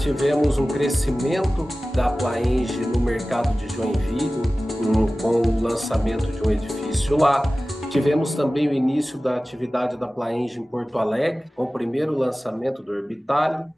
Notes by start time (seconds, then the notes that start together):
Already playing: C#4 E4 F#4 A4
0.07 maracas
0.18 C#4, maracas
0.33 maracas
0.44 C#4, kick, maracas
0.57 A3, maracas
0.69 C#4 E4 F#4 A4, maracas
0.83 B3, maracas
0.94 kick, maracas
1.08 C#3, maracas
1.19 F#3, maracas
1.33 maracas
1.44 C#4, kick, maracas
1.58 maracas
1.70 C#4, maracas
1.83 B3, maracas
1.94 F#3 C#4 E4 F#4 A4, kick, maracas
2.08 maracas
2.19 C#4, mid tom, maracas
2.33 maracas
2.44 C#4, kick, maracas
2.57 A3, maracas
2.68 C#4 E4 F#4 A4, maracas
2.83 B3, maracas
2.94 kick, maracas
3.07 C#3, maracas
3.19 F#3, maracas
3.32 maracas
3.44 C#4, kick, maracas
3.58 maracas
3.69 C#4, mid tom, maracas
3.82 B3, maracas
3.94 F#3 C#4 E4 F#4 A4, kick, maracas
4.08 maracas
4.19 C#4, maracas
4.32 maracas
4.44 C#4, kick, maracas
4.58 A3, maracas
4.69 C#4 E4 F#4 A4, maracas
4.83 B3, maracas
4.94 kick, maracas
5.07 C#3, maracas
5.19 F#3, maracas
5.32 maracas
5.44 C#4, kick, maracas
5.58 maracas
5.69 C#4, maracas
5.82 B3, maracas
5.94 F#3 C#4 E4 F#4 A4, kick, maracas
6.08 maracas
6.19 C#4, kick, mid tom, maracas
6.33 maracas
6.44 C#4, kick, maracas
6.58 A3, maracas
6.69 C#4 E4 F#4 A4, maracas
6.82 B3, maracas
6.94 kick, maracas
7.07 C#3, maracas
7.19 C#3, maracas
7.33 maracas
7.44 C#4, kick, maracas
7.58 B3, maracas
7.69 F#4, mid tom, maracas
7.83 C#4, maracas
7.94 F#3 C#4 E4 F#4 A4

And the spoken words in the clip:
tivemos tivemos um crescimento da Plaenge no mercado de Joinville, um, com o lançamento de um edifício lá. Tivemos também o início da atividade da Plaenge em Porto Alegre, com o primeiro lançamento do Orbitalho,